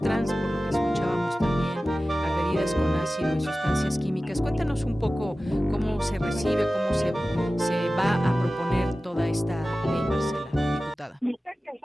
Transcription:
<<
  \new Staff \with { instrumentName = "Bandoneon" } { \time 4/4 \key g \minor \tempo 4 = 132 <g' bes'>8 <a' c''>4 <f' bes'>4. <bes' d''>8. <aes' c''>16 | <g' bes'>8 <bes' d''>4 <c'' ees''>4. <ees'' g''>8 <d'' fis''>8~ | <d'' fis''>8 r2. r8 | r4 <bes' d''>8 <d'' f''>8 <c'' ees''>4. <bes' d''>8 |
<f' bes'>8 <a' c''>4 <g' b'>2 r8 | r4 <a' cis''>8 <cis'' e''>8 <bes' d''>8 <bes' d''>8 <d'' fis''>8 <bes' d''>8 | }
  \new Staff \with { instrumentName = "Grand piano" } { \clef bass \time 4/4 \key g \minor <g,, g, d g bes f'>4. <d, d g bes f'>8 <bes,, bes, d aes bes f'>8 r8 <f,, f, d aes bes f'>8 r8 | <ees, ees g bes g'>4. <bes,, bes, ees g bes g'>8 <ees, ees bes c' g'>8 r8 <ees, ees bes c' g'>8 r8 | <d, d a c' fis'>4. <a,, a, d a c' fis'>4. <d, d a c' fis'>8 r32 e,32 f,32 fis,32 | <g,, g, d g bes f'>4. <d, d g bes f'>8 <aes,, aes, ees aes c' aes'>8 r8 <ees,, ees, ees aes c' aes'>8 r32 g,,32 aes,,32 a,,32 |
<bes,, bes, f bes d' a'>4. <f,, f, f bes d' a'>8 <b,, b, f b d' g'>8 r8 <b,, b, f b d' g'>8 r8 | <a,, a, e a cis' g'>4. <e,, e, e a cis' g'>8 <d, d g bes g'>8 r8 <d, d a c' fis'>8 r8 | }
  \new Staff \with { instrumentName = "Upright bass" } { \clef bass \time 4/4 \key g \minor g,,4~ g,,16. r32 d,16. r32 bes,,16. r8 r32 f,,16. r8 r32 | ees,4~ ees,16. r32 bes,,16. r32 ees,16. r8 r32 ees,16. r8 r32 | d,4~ d,16. r32 a,,4~ a,,16. r32 d,16. r16 e,,32 f,,32 fis,,32 | g,,4~ g,,16. r32 d,16. r32 aes,,16. r8 r32 ees,16. r16 g,,32 aes,,32 a,,32 |
bes,,4~ bes,,16. r32 f,,16. r32 b,,16. r8 r32 b,,16. r8 r32 | a,,4~ a,,16. r32 e,,16. r32 d,16. r8 r32 d,16. r8 r32 | }
>>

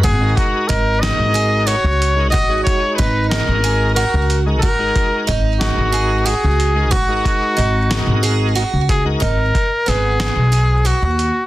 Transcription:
<<
  \new Staff \with { instrumentName = "Trumpet" } { \time 7/8 \key dis \phrygian \tempo 4 = 92 gis'8 fis'8 ais'8 dis''4 cis''4 | dis''8 cis''8 b'8 ais'4 ais'8. r16 | ais'4 r8 fis'4 gis'4 | fis'2~ fis'8 r8 gis'8 |
ais'4 gis'4. fis'4 | }
  \new Staff \with { instrumentName = "Twelve-string acoustic guitar" } { \time 7/8 \key dis \phrygian fis'4 dis'4 gis'8 fis'4 | fis'4 dis'4 gis'8 fis'4 | fis'4 dis'4 gis'8 fis'4 | fis'4 dis'4 gis'8 fis'4 |
dis'4 b4 gis'8 fis'4 | }
  \new Staff \with { instrumentName = "Tonewheel organ" } { \time 7/8 \key dis \phrygian r16 <gis dis' fis' ais'>8. r8 <gis dis' fis' ais'>4 r8. <gis dis' fis' ais'>16 | r16 <gis dis' fis' cis''>8. r8 <gis dis' fis' ais'>4 r8. <gis dis' fis' ais'>16 | r16 <gis dis' fis' ais'>8. r8 <gis dis' fis' ais'>4 r8. <gis dis' fis' ais'>16 | r16 <gis dis' fis' ais'>8. r8 <gis dis' fis' ais'>4 r8. <gis dis' fis' ais'>16 |
r2. r8 | }
  \new Staff \with { instrumentName = "Upright bass" } { \clef bass \time 7/8 \key dis \phrygian gis,,8 r8 gis,,8. gis,,4 cis,8. | gis,,8 r8 gis,,8. gis,,4 cis,8. | gis,,8 r8 gis,,8. gis,,4 cis,8. | gis,,8 r8 gis,,8. gis,,4 cis,8. |
gis,,8 r8 gis,,8. b,,4 dis,8 r16 | }
  \new DrumStaff \with { instrumentName = "Drums" } \drummode { \time 7/8 <hh bd>8 <hh bd>8 <hh bd>8 <hh sn>8 hh8 hh8 hh8 | <hh bd>8 <hh bd>8 <hh bd>8 <hh sn>8 hh8 hh8 hh8 | <hh bd>8 <hh bd>8 <hh bd>8 <hh sn>8 hh8 hh8 hh8 | <hh bd>8 <hh bd>8 hh8 <hh sn>8 hh8 hh8 <hh bd>8 |
<hh bd>8 <hh bd>8 <hh sn>8 <hh sn>8 hh8 hh8 hh8 | }
>>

